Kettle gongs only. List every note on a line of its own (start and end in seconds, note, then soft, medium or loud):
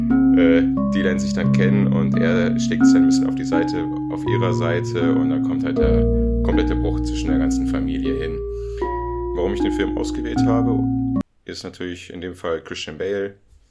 0.00 0.73 C3 medium
0.10 0.76 C4 medium
0.77 0.85 C4 soft
1.44 3.49 C3 medium
2.12 2.20 C4 soft
2.82 3.52 C4 medium
3.53 3.61 C4 soft
4.27 6.50 A#2 medium
5.00 5.08 C4 medium
5.77 8.03 A#4 medium
5.82 10.37 A#1 loud
6.53 6.61 C4 soft
8.07 8.15 C4 soft
8.84 11.11 F4 medium
9.60 9.68 C4 soft
10.37 11.21 A#2 medium
11.14 11.21 C4 soft